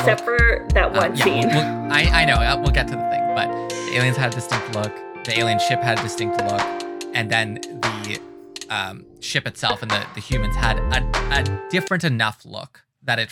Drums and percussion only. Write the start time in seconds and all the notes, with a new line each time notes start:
0.18 closed hi-hat
0.39 kick, closed hi-hat
0.70 kick, closed hi-hat
1.01 closed hi-hat
1.22 clap, closed hi-hat
1.42 closed hi-hat
1.53 closed hi-hat
1.94 closed hi-hat
1.99 closed hi-hat
2.04 kick, closed hi-hat
2.10 closed hi-hat
2.35 kick, closed hi-hat
2.66 kick, closed hi-hat
3.70 closed hi-hat, crash
4.01 closed hi-hat
4.32 closed hi-hat
4.53 clap, closed hi-hat
4.73 closed hi-hat
4.84 closed hi-hat
5.25 closed hi-hat
5.30 closed hi-hat
5.35 closed hi-hat
5.41 closed hi-hat
5.67 closed hi-hat
5.97 clap, closed hi-hat
6.18 closed hi-hat
6.39 cross-stick, closed hi-hat
6.49 closed hi-hat
6.60 clap
6.80 closed hi-hat
7.01 closed hi-hat
7.32 closed hi-hat
7.63 closed hi-hat
7.84 clap, closed hi-hat
8.04 closed hi-hat
8.15 closed hi-hat
8.56 closed hi-hat
8.61 closed hi-hat
9.70 cross-stick
9.91 clap
10.32 closed hi-hat
10.63 closed hi-hat
10.94 closed hi-hat
11.15 clap, closed hi-hat
11.35 closed hi-hat
11.46 closed hi-hat